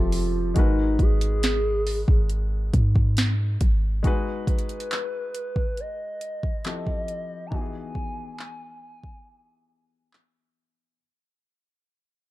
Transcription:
Already playing: 808-style bass F1, grand piano F3 C4 G4 A4 E5, soft synth lead F4
0.12 soft synth lead F4, open hi-hat
0.54 808-style bass G#1, grand piano G#3 D#4 F#4 A#4, kick, closed hi-hat
0.58 soft synth lead D#4, grand piano B4
0.99 808-style bass G#1, soft synth lead G#4, kick, closed hi-hat
1.21 closed hi-hat
1.43 snare, closed hi-hat
1.87 open hi-hat
2.08 808-style bass G#1, kick
2.30 closed hi-hat
2.74 808-style bass G#2, kick, closed hi-hat
2.96 kick
3.17 snare, closed hi-hat
3.61 808-style bass G#1, kick, closed hi-hat
4.03 grand piano G#3 D#4 F#4 G#4, kick, closed hi-hat
4.07 grand piano B4
4.47 soft synth lead B4, kick, closed hi-hat
4.59 closed hi-hat
4.69 closed hi-hat
4.80 closed hi-hat
4.91 clap, closed hi-hat
5.35 closed hi-hat
5.56 kick
5.77 soft synth lead D#5, closed hi-hat
6.21 closed hi-hat
6.43 kick
6.65 grand piano F3 C4 E4 G4 A4, clap, closed hi-hat
6.87 kick
7.08 closed hi-hat
7.46 grand piano E3, soft synth lead A#5
7.51 grand piano B3 D#4 F#4 G4, soft synth lead G#5, kick
7.61 grand piano G#4
7.95 kick
8.39 clap
9.04 kick
10.13 clap

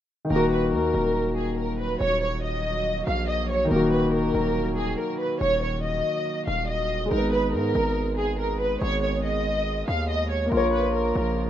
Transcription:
0.25 grand piano D#3
0.30 808-style bass D#1, analog synth pad D#3 F#3 A#3 F#4, grand piano A#3, violin section A#4
0.36 grand piano F#4
0.51 violin section B4
0.73 808-style bass D#2, violin section A#4
0.94 808-style bass D#1
1.37 violin section G#4
1.58 violin section A#4
1.79 violin section B4
2.00 808-style bass D#1, violin section C#5
2.22 violin section C#5
2.43 violin section D#5
3.07 808-style bass A#1, violin section F5
3.28 violin section D#5
3.49 violin section C#5
3.65 grand piano D#3
3.71 808-style bass D#1, grand piano A#3, violin section A#4
3.76 grand piano F#4
3.92 violin section B4
4.13 violin section A#4
4.35 808-style bass D#1
4.77 violin section G#4
4.98 violin section A#4
5.20 violin section B4
5.41 808-style bass D#1, violin section C#5
5.62 violin section C#5
5.83 violin section D#5
6.47 808-style bass D#1, violin section F5
6.69 violin section D#5
7.06 grand piano G#3
7.11 808-style bass G#1, analog synth pad G#3 B3 G#4, grand piano D#4, violin section A#4
7.17 grand piano B3
7.33 violin section B4
7.54 808-style bass G#2, violin section A#4
7.75 808-style bass G#1
8.18 violin section G#4
8.39 violin section A#4
8.60 violin section B4
8.81 808-style bass G#1, violin section C#5
9.03 violin section C#5
9.24 violin section D#5
9.88 808-style bass D#2, violin section F5
10.09 violin section D#5
10.30 violin section C#5
10.46 grand piano A#3
10.52 808-style bass A#1, analog synth pad C#3 F3 A#3 F4, grand piano F4, violin section A#4
10.57 grand piano C#5
10.73 violin section B4
10.94 violin section A#4
11.15 808-style bass A#1

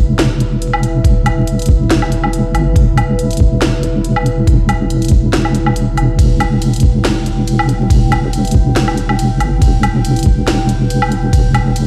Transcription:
Already playing: wobble bass E1, analog synth pad E4 B4 E5
0.19 snare, closed hi-hat
0.40 closed hi-hat
0.62 closed hi-hat
0.73 low woodblock
0.83 closed hi-hat
1.04 wobble bass E1, kick, closed hi-hat
1.26 closed hi-hat, low woodblock
1.47 closed hi-hat
1.59 closed hi-hat
1.62 closed hi-hat
1.66 kick, closed hi-hat
1.90 snare, closed hi-hat
2.02 low woodblock
2.12 closed hi-hat
2.24 low woodblock
2.33 closed hi-hat
2.54 wobble bass G1, closed hi-hat, low woodblock
2.76 wobble bass E1, kick, closed hi-hat
2.98 closed hi-hat, low woodblock
3.19 closed hi-hat
3.31 closed hi-hat
3.33 closed hi-hat
3.37 kick, closed hi-hat
3.62 snare, closed hi-hat
3.83 closed hi-hat
4.04 closed hi-hat
4.16 low woodblock
4.26 closed hi-hat
4.47 wobble bass E1, kick, closed hi-hat
4.69 closed hi-hat, low woodblock
4.90 closed hi-hat
5.02 closed hi-hat
5.05 closed hi-hat
5.08 kick, closed hi-hat
5.33 snare, closed hi-hat
5.45 low woodblock
5.55 closed hi-hat
5.66 low woodblock
5.76 wobble bass E1, closed hi-hat
5.97 wobble bass E1, closed hi-hat, low woodblock
6.19 wobble bass E1, analog synth pad G5, kick, closed hi-hat, ride
6.40 closed hi-hat, low woodblock
6.62 closed hi-hat, ride
6.74 closed hi-hat
6.76 closed hi-hat
6.80 kick, closed hi-hat
7.05 snare, closed hi-hat, ride
7.26 closed hi-hat
7.47 closed hi-hat, ride
7.59 low woodblock
7.69 closed hi-hat
7.90 wobble bass E1, kick, closed hi-hat, ride
8.12 closed hi-hat, low woodblock
8.33 closed hi-hat, ride
8.45 closed hi-hat
8.47 closed hi-hat
8.51 kick, closed hi-hat
8.76 snare, closed hi-hat, ride
8.88 low woodblock
8.97 closed hi-hat
9.09 low woodblock
9.19 closed hi-hat, ride
9.40 wobble bass G1, closed hi-hat, low woodblock
9.62 wobble bass E1, kick, closed hi-hat, ride
9.83 closed hi-hat, low woodblock
10.05 closed hi-hat, ride
10.16 closed hi-hat
10.19 closed hi-hat
10.23 kick, closed hi-hat
10.48 snare, closed hi-hat, ride
10.69 closed hi-hat
10.90 closed hi-hat, ride
11.02 low woodblock
11.12 closed hi-hat
11.33 wobble bass E1, kick, closed hi-hat, ride
11.54 closed hi-hat, low woodblock
11.76 closed hi-hat, ride

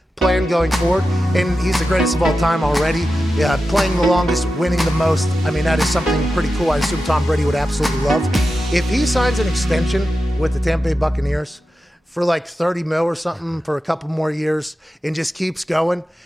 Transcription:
0.21 sub bass B1, supersaw synth D#3 F#3 B3 F#4, synth stab B3 D#4 F#4
0.60 sub bass B1
0.72 snare, clap
0.98 sub bass F#2
1.49 sub bass B1
1.74 snare, clap
1.99 synth stab B3 D#4 F#4
2.12 sub bass B1
2.25 sub bass A1, supersaw synth C#3 E3 A3 E4, synth stab A3 C#4 E4
2.63 sub bass A1
2.76 snare, clap
3.01 sub bass E2
3.52 sub bass A1
3.77 snare, clap
4.03 synth stab A3 C#4 E4
4.16 sub bass A1
4.28 sub bass B1, supersaw synth D#3 F#3 B3 F#4, synth stab B3 D#4 F#4
4.66 sub bass B1
4.79 snare, clap
5.04 sub bass F#2
5.55 sub bass B1
5.81 snare, clap
6.06 sub bass G#1, supersaw synth G#3 G#4, synth stab B3 D#4 G#4
6.70 sub bass G#1
6.82 snare, clap
7.08 sub bass D#2
7.59 sub bass G#1
7.84 snare, clap
8.09 synth stab B3 D#4 F#4
8.23 sub bass F#2
8.33 sub bass B1, supersaw synth D#3 F#3 B3 F#4, synth stab B3 D#4, kick, snare, crash
8.37 synth stab F#4

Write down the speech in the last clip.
plan going forward. And he's the greatest of all time already, playing the longest, winning the most. I mean, that is something pretty cool. I assume Tom Brady would absolutely love. If he signs an extension with the Tampa Bay Buccaneers, for like 30 mil or something for a couple more years and just keeps going,